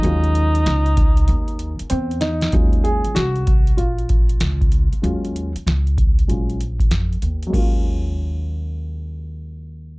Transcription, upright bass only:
X:1
M:4/4
L:1/16
Q:"Swing 16ths" 1/4=96
K:Ebdor
V:1 name="Upright bass" clef=bass
E,,4 D,,4 E,,3 z _F,,4 | E,,3 z C,,4 B,,,4 D,,3 z | E,,3 z D,,4 B,,,4 F,,2 E,,2 | E,,16 |]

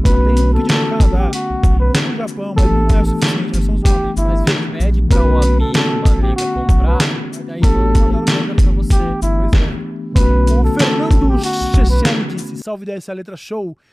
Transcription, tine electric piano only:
X:1
M:4/4
L:1/8
Q:"Swing 16ths" 1/4=95
K:Bm
V:1 name="Tine electric piano"
[D,A,B,CF]8 | [E,A,B,DG]8 | [D,A,B,CF]8 | [E,A,B,DG]8 |
[D,A,B,CF]8 |]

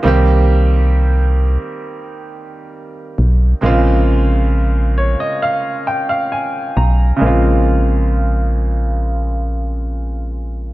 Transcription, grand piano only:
X:1
M:4/4
L:1/16
Q:1/4=67
K:Bbdor
V:1 name="Grand piano"
z16 | z6 d e f2 g f a2 b2 | z16 |]
V:2 name="Grand piano"
[E,G,B,CG]16 | [C,D,A,B,CF]16 | [D,A,B,CF]16 |]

